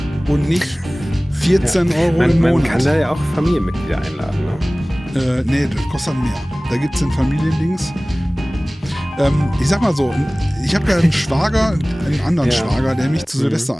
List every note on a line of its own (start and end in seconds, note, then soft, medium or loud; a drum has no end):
0.00 0.21 G1 medium
0.00 0.13 F3 loud
0.00 0.15 F3 medium
0.00 0.36 F3 medium
0.00 0.15 A#3 medium
0.00 0.37 A#3 soft
0.00 0.16 D4 medium
0.00 0.37 D4 medium
0.00 0.16 G4 medium
0.00 0.51 C6 loud
0.13 closed hi-hat soft
0.13 high conga medium
0.25 0.50 D2 medium
0.25 0.36 D#3 medium
0.25 0.45 F3 medium
0.25 0.45 A#3 medium
0.25 0.45 D4 medium
0.25 0.45 G4 medium
0.25 kick medium
0.25 closed hi-hat medium
0.25 shekere soft
0.42 0.49 D3 medium
0.42 snare medium
0.42 closed hi-hat soft
0.55 0.71 C3 medium
0.55 closed hi-hat medium
0.55 shekere loud
0.71 0.95 F1 loud
0.71 snare soft
0.71 closed hi-hat soft
0.83 1.01 D#3 medium
0.83 1.00 F3 medium
0.83 1.10 F3 soft
0.83 1.11 A#3 soft
0.83 0.99 D4 medium
0.83 1.11 D4 medium
0.83 0.98 G4 medium
0.83 muted clean electric guitar stroke medium
0.83 open hi-hat medium
0.83 high conga loud
0.83 shekere soft
0.99 1.24 G1 medium
0.99 1.16 A#3 soft
0.99 1.16 D4 medium
0.99 1.16 G4 medium
0.99 snare medium
0.99 closed hi-hat soft
1.12 1.29 D3 medium
1.12 kick medium
1.12 closed hi-hat medium
1.12 shekere medium
1.29 1.64 D2 medium
1.29 closed hi-hat soft
1.41 1.51 C3 medium
1.41 1.58 F3 medium
1.41 1.58 A#3 medium
1.41 1.58 D4 medium
1.41 1.57 G4 medium
1.41 snare medium
1.41 closed hi-hat medium
1.41 high conga medium
1.41 shekere soft
1.58 1.75 D3 medium
1.58 1.75 A#3 soft
1.58 1.75 D4 medium
1.58 1.74 G4 medium
1.58 kick medium
1.58 snare medium
1.58 closed hi-hat soft
1.71 1.85 G1 medium
1.71 closed hi-hat medium
1.71 shekere medium
1.87 2.04 D#3 medium
1.87 snare medium
1.87 closed hi-hat soft
1.87 high conga medium
2.00 2.47 D2 medium
2.00 2.19 F3 medium
2.00 2.19 A#3 medium
2.00 2.19 D4 medium
2.00 2.19 G4 medium
2.00 closed hi-hat medium
2.00 low conga medium
2.00 shekere soft
2.17 closed hi-hat soft
2.26 2.45 F3 medium
2.26 2.30 B4 medium
2.26 kick loud
2.26 closed hi-hat medium
2.26 low conga medium
2.26 shekere medium
2.31 2.58 C5 medium
2.45 2.56 F1 medium
2.45 closed hi-hat soft
2.45 high conga medium
2.57 2.67 D#3 medium
2.57 4.57 F3 soft
2.57 2.77 F3 medium
2.57 2.77 A#3 medium
2.57 4.57 A#3 soft
2.57 4.58 D4 medium
2.57 2.77 D4 medium
2.57 2.77 G4 medium
2.57 2.74 F5 medium
2.57 kick medium
2.57 closed hi-hat medium
2.57 shekere soft
2.73 2.99 G1 medium
2.73 2.81 D3 medium
2.73 2.87 G5 medium
2.73 snare medium
2.73 closed hi-hat soft
2.86 3.03 C3 medium
2.86 3.03 A#5 loud
2.86 closed hi-hat medium
2.86 shekere loud
3.04 3.45 C6 medium
3.04 snare soft
3.15 3.30 D2 medium
3.15 3.32 D#3 medium
3.15 3.32 F3 medium
3.15 3.32 A#3 medium
3.15 3.31 D4 medium
3.15 3.31 G4 medium
3.15 open hi-hat medium
3.15 high conga medium
3.15 shekere soft
3.32 3.49 A#3 soft
3.32 3.49 D4 soft
3.32 3.48 G4 soft
3.32 snare medium
3.32 low conga medium
3.41 3.61 D3 medium
3.41 3.45 C#6 medium
3.45 3.69 G2 loud
3.45 5.16 D6 loud
3.45 kick medium
3.45 closed hi-hat medium
3.45 shekere loud
3.61 kick medium
3.61 closed hi-hat soft
3.74 3.83 C3 medium
3.74 3.89 A#3 medium
3.74 3.89 D4 medium
3.74 3.89 G4 medium
3.74 kick medium
3.74 snare medium
3.74 closed hi-hat medium
3.74 high conga loud
3.74 shekere soft
3.90 4.01 F1 medium
3.90 4.07 D3 medium
3.90 4.07 A#3 soft
3.90 4.07 D4 soft
3.90 4.06 G4 medium
3.90 kick medium
3.90 snare medium
3.90 closed hi-hat soft
4.03 closed hi-hat medium
4.03 shekere medium
4.19 4.44 G1 medium
4.19 4.36 D#3 medium
4.19 snare medium
4.19 closed hi-hat soft
4.19 high conga medium
4.32 4.51 F3 medium
4.32 4.51 A#3 medium
4.32 4.51 D4 medium
4.32 4.51 G4 medium
4.32 closed hi-hat medium
4.32 low conga medium
4.32 shekere soft
4.48 closed hi-hat soft
4.48 high conga medium
4.61 4.86 F1 medium
4.61 4.78 F3 medium
4.61 5.01 G3 medium
4.61 5.01 G#3 soft
4.61 4.80 C4 medium
4.61 4.80 D#4 medium
4.61 5.02 D#4 medium
4.61 4.80 G#4 medium
4.61 kick loud
4.61 closed hi-hat medium
4.61 low conga medium
4.61 shekere medium
4.77 closed hi-hat soft
4.77 high conga medium
4.90 5.14 C2 medium
4.90 4.99 D#3 medium
4.90 5.09 C4 medium
4.90 5.09 D#4 medium
4.90 5.09 G#4 medium
4.90 kick medium
4.90 closed hi-hat medium
4.90 shekere soft
5.06 5.14 D3 medium
5.06 snare medium
5.06 closed hi-hat soft
5.19 5.36 C3 medium
5.19 closed hi-hat medium
5.19 shekere loud
5.35 5.60 D#2 loud
5.35 snare soft
5.35 closed hi-hat soft
5.48 5.65 D#3 medium
5.48 5.67 C4 medium
5.48 5.67 D#4 medium
5.48 5.68 G#4 medium
5.48 open hi-hat medium
5.48 high conga medium
5.48 shekere soft
5.64 5.89 F1 medium
5.64 snare medium
5.64 closed hi-hat soft
5.77 5.94 D3 medium
5.77 5.93 A#5 loud
5.77 kick medium
5.77 closed hi-hat medium
5.77 shekere medium
5.94 6.29 C2 medium
5.94 6.06 G#5 loud
5.94 closed hi-hat soft
6.06 6.16 C3 medium
6.06 6.23 C4 medium
6.06 6.22 D#4 medium
6.06 6.21 G#4 medium
6.06 6.22 C6 medium
6.06 snare medium
6.06 closed hi-hat medium
6.06 high conga loud
6.06 shekere soft
6.21 6.39 D3 medium
6.21 6.39 D#4 soft
6.21 6.39 G#4 medium
6.21 6.23 A5 medium
6.21 kick medium
6.21 snare medium
6.21 closed hi-hat soft
6.25 6.36 A#5 loud
6.35 6.49 F1 medium
6.35 6.51 G#5 medium
6.35 closed hi-hat medium
6.35 shekere medium
6.51 6.64 C6 medium
6.51 muted clean electric guitar stroke medium
6.51 snare medium
6.51 closed hi-hat soft
6.51 high conga medium
6.62 7.09 C2 medium
6.62 6.83 C4 medium
6.62 6.83 D#4 medium
6.62 6.84 G#4 medium
6.62 6.65 A5 medium
6.62 closed hi-hat medium
6.62 high conga medium
6.62 low conga medium
6.62 shekere soft
6.66 6.80 A#5 loud
6.80 6.93 G#5 medium
6.80 closed hi-hat soft
6.93 7.10 F3 loud
6.93 7.09 C6 medium
6.93 kick loud
6.93 snare soft
6.93 closed hi-hat medium
6.93 low conga medium
6.93 shekere medium
7.06 7.20 D#2 medium
7.06 7.09 A5 medium
7.06 closed hi-hat soft
7.06 high conga medium
7.10 7.22 A#5 loud
7.22 7.31 D#3 medium
7.22 8.05 G3 medium
7.22 8.05 G#3 soft
7.22 7.41 C4 medium
7.22 7.41 D#4 medium
7.22 8.06 D#4 medium
7.22 7.41 G#4 medium
7.22 7.38 G#5 medium
7.22 kick medium
7.22 closed hi-hat medium
7.22 shekere soft
7.38 7.63 F1 medium
7.38 7.45 D3 medium
7.38 7.51 C6 medium
7.38 snare medium
7.38 closed hi-hat soft
7.50 7.67 C3 medium
7.50 8.64 G#5 loud
7.50 closed hi-hat medium
7.50 shekere medium
7.79 7.94 C2 medium
7.79 7.96 D#3 medium
7.79 7.96 C4 medium
7.79 7.95 D#4 medium
7.79 7.94 G#4 medium
7.79 open hi-hat medium
7.79 high conga medium
7.79 shekere soft
7.96 8.13 D#4 soft
7.96 8.12 G#4 medium
7.96 muted fingered electric bass stroke soft
7.96 snare medium
7.96 low conga medium
8.09 8.33 F2 medium
8.09 8.25 C3 medium
8.09 kick medium
8.09 closed hi-hat medium
8.09 shekere medium
8.25 kick medium
8.25 closed hi-hat soft
8.37 8.47 C3 medium
8.37 8.64 G3 medium
8.37 8.64 G#3 soft
8.37 8.54 C4 medium
8.37 8.53 D#4 medium
8.37 8.64 D#4 medium
8.37 8.52 G#4 medium
8.37 kick medium
8.37 snare medium
8.37 closed hi-hat medium
8.37 high conga loud
8.37 shekere soft
8.53 8.65 D#2 medium
8.53 8.71 D3 medium
8.53 8.70 D#4 soft
8.53 8.70 G#4 medium
8.53 kick medium
8.53 snare medium
8.53 closed hi-hat soft
8.66 closed hi-hat medium
8.66 shekere medium
8.82 9.07 F1 medium
8.82 8.99 D#3 medium
8.82 snare medium
8.82 closed hi-hat soft
8.82 high conga medium
8.92 9.14 C4 medium
8.92 9.14 D#4 medium
8.92 8.96 B5 medium
8.92 closed hi-hat medium
8.96 9.15 G#4 medium
8.96 9.11 C6 loud
8.96 low conga medium
8.96 shekere soft
9.11 9.24 G5 loud
9.11 closed hi-hat soft
9.21 9.49 G1 loud
9.21 9.43 F3 medium
9.21 9.64 F3 medium
9.21 9.41 F3 loud
9.21 9.43 A#3 medium
9.21 9.64 A#3 medium
9.21 9.43 D4 medium
9.21 9.43 G4 medium
9.21 9.24 B5 medium
9.21 kick loud
9.21 closed hi-hat medium
9.25 9.65 D4 medium
9.25 9.40 C6 loud
9.25 low conga medium
9.25 shekere medium
9.40 9.52 G5 loud
9.40 closed hi-hat soft
9.40 high conga medium
9.48 9.52 B5 medium
9.53 9.77 D2 medium
9.53 9.62 D#3 medium
9.53 9.72 F3 medium
9.53 9.72 A#3 medium
9.53 9.72 D4 medium
9.53 9.72 G4 medium
9.53 9.68 C6 medium
9.53 kick medium
9.53 closed hi-hat medium
9.53 shekere soft
9.69 9.81 G5 medium
9.69 snare medium
9.69 closed hi-hat soft
9.77 9.81 B5 medium
9.81 9.99 C3 medium
9.81 9.97 C6 loud
9.81 closed hi-hat medium
9.81 high conga medium
9.81 shekere medium
9.98 10.22 F1 medium
9.98 10.10 G5 medium
9.98 snare soft
9.98 closed hi-hat soft
10.07 10.27 D#3 medium
10.07 10.30 F3 medium
10.07 10.30 A#3 medium
10.07 10.11 F#5 medium
10.07 open hi-hat medium
10.12 10.30 G4 medium
10.12 11.24 G5 loud
10.12 high conga medium
10.12 shekere soft
10.27 10.51 G1 medium
10.27 snare medium
10.27 closed hi-hat soft
10.27 low conga medium
10.39 10.57 D3 loud
10.39 kick medium
10.39 closed hi-hat medium
10.39 shekere medium
10.56 10.91 D2 medium
10.56 closed hi-hat soft
10.68 10.78 D3 medium
10.68 10.85 F3 medium
10.68 10.85 A#3 medium
10.68 10.84 D4 medium
10.68 10.84 G4 medium
10.68 snare medium
10.68 closed hi-hat medium
10.68 high conga medium
10.68 shekere soft
10.84 11.01 D3 medium
10.84 11.02 A#3 soft
10.84 11.02 D4 medium
10.84 11.01 G4 medium
10.84 kick medium
10.84 snare medium
10.84 closed hi-hat soft
10.97 11.11 G1 medium
10.97 closed hi-hat medium
10.97 shekere medium
11.14 11.30 D#3 medium
11.14 snare medium
11.14 closed hi-hat soft
11.14 high conga medium
11.26 11.73 D2 medium
11.26 11.45 F3 medium
11.26 11.45 A#3 medium
11.26 11.46 D4 medium
11.26 11.46 G4 medium
11.26 closed hi-hat medium
11.26 high conga medium
11.26 low conga medium
11.26 shekere soft
11.42 closed hi-hat soft
11.55 11.95 F3 medium
11.55 11.72 F3 loud
11.55 11.95 A#3 medium
11.55 11.96 D4 medium
11.55 kick loud
11.55 closed hi-hat medium
11.55 low conga medium
11.55 shekere medium
11.72 11.83 F1 medium
11.72 closed hi-hat soft
11.72 high conga medium
11.84 11.93 D#3 medium
11.84 12.03 F3 medium
11.84 12.03 A#3 medium
11.84 12.04 D4 medium
11.84 12.04 G4 medium
11.84 kick medium
11.84 snare soft
11.84 closed hi-hat medium
11.84 shekere soft
12.00 12.25 G1 medium
12.00 12.07 D3 medium
12.00 snare medium
12.00 closed hi-hat soft
12.12 12.29 C3 medium
12.12 closed hi-hat medium
12.12 shekere loud
12.42 12.56 D2 medium
12.42 12.58 D#3 medium
12.42 12.58 A#3 medium
12.42 12.58 D4 medium
12.42 12.57 G4 medium
12.42 open hi-hat medium
12.42 high conga medium
12.42 shekere soft
12.58 12.75 A#3 soft
12.58 12.75 D4 soft
12.58 12.74 G4 soft
12.58 12.71 C6 medium
12.58 snare medium
12.70 12.95 G2 medium
12.70 12.87 D3 medium
12.70 12.86 A#5 loud
12.70 kick medium
12.70 snare medium
12.70 shekere loud
12.88 13.00 G5 medium
12.88 snare soft
13.00 13.10 C3 medium
13.00 13.16 F3 medium
13.00 13.16 A#3 medium
13.00 13.16 D4 medium
13.00 13.15 F5 medium
13.00 muted fingered electric bass stroke soft
13.00 snare medium
13.00 high conga medium
13.00 shekere soft
13.16 13.25 F1 medium
13.16 13.25 D3 medium
13.16 13.25 A#3 soft
13.16 13.25 D4 soft
13.16 13.25 G4 soft
13.16 13.25 C5 medium
13.16 snare medium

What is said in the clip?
und nicht 14 ja. Euro man, im Monat. Man kann da ja auch Familienmitglieder einladen, ne? Äh, nee, das kostet dann mehr. Da gibt es den Familiendings. Ähm, ich sag mal so, ich habe da einen Schwager, einen anderen ja. Schwager, der mich zu Silvester mhm.